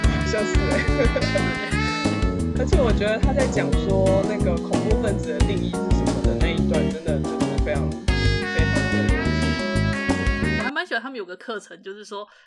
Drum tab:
RD |xx-xxx-xxx-xxx-x|xx-xxx-xxx-xxx-x|xx-xxx-xxx-xxx-x|xx-xxx-xxx-xxx-x|
HH |p-p-p-p-p-p-p-p-|p-p-p-p-p-p-p-p-|p-p-p-p-p-p-p-p-|p-p-p-p-p-p-p-p-|
SD |----oo------o---|----oo---o--o---|----o------oo---|----oo-----oo---|
BD |o--o-oo------o--|oo-o--o------o--|o--o-oo------o--|oo-o--o------o--|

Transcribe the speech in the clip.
好像是哎，对。而且我觉得他在讲说那个恐怖分子的定义是什么的那一段，真的就是非常非常的有趣。有趣对，我还蛮喜欢他们有个课程，就是说，